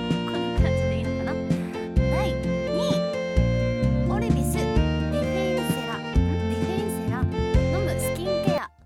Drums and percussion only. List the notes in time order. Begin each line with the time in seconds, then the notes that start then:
0.10 snare, ride
0.34 ride
0.57 kick, ride
1.04 ride
1.50 snare, ride
1.73 ride
1.97 kick, ride
2.43 ride
2.90 snare, ride
3.13 ride
3.37 kick, ride
3.84 ride
4.30 snare, ride
4.53 ride
4.76 kick, ride
5.23 ride
5.69 snare, ride
5.92 ride
6.16 kick, ride
6.62 snare
6.77 snare
7.08 mid tom
7.22 mid tom
7.38 floor tom
7.54 kick, crash
8.01 ride
8.47 snare, ride